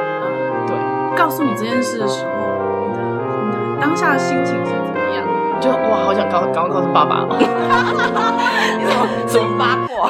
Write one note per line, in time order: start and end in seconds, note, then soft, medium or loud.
0.00 0.22 D#3 medium
0.00 0.20 G#4 medium
0.00 0.20 C5 medium
0.21 0.52 C3 medium
0.21 1.23 D#4 medium
0.21 0.49 C5 medium
0.50 0.80 A#2 medium
0.50 1.09 G4 medium
0.80 1.09 C3 medium
1.10 1.39 C3 medium
1.10 1.24 C5 medium
1.40 1.54 A#2 medium
1.40 2.01 F4 medium
1.40 1.53 C#5 medium
1.70 1.83 G#2 medium
1.70 1.84 C5 medium
1.99 2.13 C3 medium
1.99 2.58 E4 medium
1.99 2.57 C5 medium
2.29 2.87 G2 medium
2.58 2.86 G4 medium
2.58 3.16 A#4 medium
2.87 3.18 A#2 medium
2.87 3.16 G4 medium
3.17 3.46 C3 medium
3.17 3.74 F4 medium
3.17 3.75 G#4 medium
3.46 3.75 A#2 medium
3.75 3.89 C#3 medium
3.75 4.90 F3 medium
3.75 4.33 F4 medium
3.75 4.05 G#4 medium
4.05 4.34 C3 medium
4.05 4.63 F4 medium
4.34 4.63 A#2 medium
4.34 4.92 C#4 medium
4.64 4.93 G#2 medium
4.64 4.78 A#4 medium
4.93 5.22 G2 medium
4.93 5.51 G3 medium
4.93 5.51 D#4 medium
4.93 5.07 C5 medium
5.23 5.36 F2 medium
5.23 5.54 A#4 medium
5.52 5.80 E2 medium
5.52 6.10 C4 medium
5.52 6.40 E4 medium
5.52 6.11 G4 medium
5.81 6.39 G2 medium
6.11 6.40 G3 medium
6.11 6.48 C5 medium
6.39 6.53 C3 medium
6.39 6.69 G3 medium
6.69 6.98 C#3 medium
6.69 7.27 F3 medium
6.69 7.25 F4 medium
6.69 7.24 G#4 medium
6.98 7.27 C3 medium
7.28 7.42 F#2 medium
7.28 7.86 A#3 medium
7.28 7.61 F#4 medium
7.28 7.37 A#4 medium
7.35 7.45 C5 medium
7.43 7.88 A#4 medium
7.58 7.87 A#2 medium
7.58 8.17 F4 medium
7.87 8.16 F2 medium
7.87 8.49 A#3 medium
7.87 8.46 C#5 medium
8.17 8.47 F#2 medium
8.17 8.49 A#4 medium
8.47 8.77 F2 medium
8.47 9.07 A3 medium
8.47 8.77 C5 medium
8.47 9.07 C5 medium
8.78 9.10 C3 medium
8.78 8.92 A#4 medium
9.08 9.88 A#2 medium
9.08 9.38 A#3 medium
9.08 9.88 F4 medium
9.08 9.88 C#5 medium
9.39 9.69 G#3 medium
9.70 9.88 F#3 medium